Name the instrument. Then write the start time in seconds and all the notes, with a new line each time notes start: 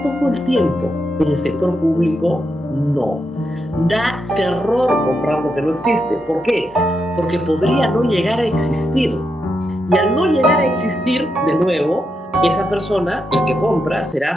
grand piano
Already playing: D2 F3 C4 D4 D#4 F5 G5
0.23 F3
0.56 F2 C5
0.92 D4
1.26 D#4
1.60 D4
1.94 A3
2.28 D#3
2.62 D4
2.99 A3
3.36 D#3
3.73 A#1
4.29 G4 D5 G5
4.88 D3 A3 C4 F4 D5 A5 D6
5.84 A#4 F5 A#5
6.75 F2 A4 D#5 A5
7.63 D#3 G3 C4 F4 D#5 G5
7.69 C6 F6
8.51 D#2 D#3 A#3 D4 G4
9.43 F#2
9.92 G#4 D#5 G#5
10.43 F3 A#3 C#4 F#4 D#5 A#5 D#6
11.35 C#5 G#5 C#6
12.34 G#1 C#5 F#5 C#6
13.31 D#3 G#3 A#3 F#4 C5 F#5 C6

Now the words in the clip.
todo el tiempo, en el sector público no. Da terror comprar lo que no existe. ¿Por qué? Porque podría no llegar a existir. Y al no llegar a existir, de nuevo, esa persona, el que compra, será